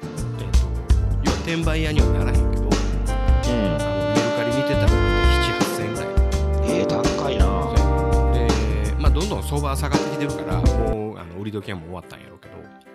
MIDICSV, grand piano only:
0, 0, Header, 1, 2, 480
1, 0, Start_track
1, 0, Key_signature, -2, "minor"
1, 0, Tempo, 722892
1, 1318, Time_signature, 4, 2, 24, 8
1, 7258, End_track
2, 0, Start_track
2, 0, Title_t, "Grand piano"
2, 0, Program_c, 0, 0
2, 0, Note_on_c, 0, 58, 63
2, 0, Note_on_c, 0, 62, 65
2, 0, Note_on_c, 0, 65, 62
2, 0, Note_on_c, 0, 69, 79
2, 1283, Note_off_c, 0, 58, 0
2, 1288, Note_off_c, 0, 62, 0
2, 1294, Note_off_c, 0, 65, 0
2, 1303, Note_on_c, 0, 58, 65
2, 1314, Note_on_c, 0, 62, 60
2, 1320, Note_off_c, 0, 69, 0
2, 1323, Note_on_c, 0, 65, 64
2, 1333, Note_on_c, 0, 69, 72
2, 3204, Note_off_c, 0, 58, 0
2, 3210, Note_off_c, 0, 62, 0
2, 3214, Note_off_c, 0, 65, 0
2, 3219, Note_off_c, 0, 69, 0
2, 3223, Note_on_c, 0, 58, 48
2, 3234, Note_on_c, 0, 62, 52
2, 3243, Note_on_c, 0, 65, 55
2, 3253, Note_on_c, 0, 69, 66
2, 3265, Note_on_c, 0, 59, 62
2, 3281, Note_off_c, 0, 58, 0
2, 4412, Note_off_c, 0, 62, 0
2, 4417, Note_off_c, 0, 65, 0
2, 4422, Note_off_c, 0, 69, 0
2, 4428, Note_off_c, 0, 59, 0
2, 4433, Note_on_c, 0, 47, 59
2, 4439, Note_on_c, 0, 62, 60
2, 4445, Note_on_c, 0, 65, 51
2, 4447, Note_on_c, 0, 69, 64
2, 5134, Note_off_c, 0, 62, 0
2, 5144, Note_on_c, 0, 62, 75
2, 5154, Note_on_c, 0, 63, 65
2, 5156, Note_off_c, 0, 47, 0
2, 5162, Note_off_c, 0, 65, 0
2, 5163, Note_off_c, 0, 69, 0
2, 5164, Note_on_c, 0, 67, 69
2, 5176, Note_on_c, 0, 70, 78
2, 6564, Note_off_c, 0, 62, 0
2, 6569, Note_off_c, 0, 63, 0
2, 6575, Note_off_c, 0, 67, 0
2, 6581, Note_off_c, 0, 70, 0
2, 6592, Note_on_c, 0, 62, 59
2, 6597, Note_on_c, 0, 63, 56
2, 6601, Note_on_c, 0, 67, 51
2, 6608, Note_on_c, 0, 70, 64
2, 7061, Note_on_c, 0, 60, 72
2, 7069, Note_on_c, 0, 64, 69
2, 7071, Note_off_c, 0, 67, 0
2, 7075, Note_off_c, 0, 62, 0
2, 7078, Note_off_c, 0, 63, 0
2, 7081, Note_on_c, 0, 67, 72
2, 7083, Note_off_c, 0, 70, 0
2, 7090, Note_on_c, 0, 71, 81
2, 7258, Note_off_c, 0, 60, 0
2, 7258, Note_off_c, 0, 64, 0
2, 7258, Note_off_c, 0, 67, 0
2, 7258, Note_off_c, 0, 71, 0
2, 7258, End_track
0, 0, End_of_file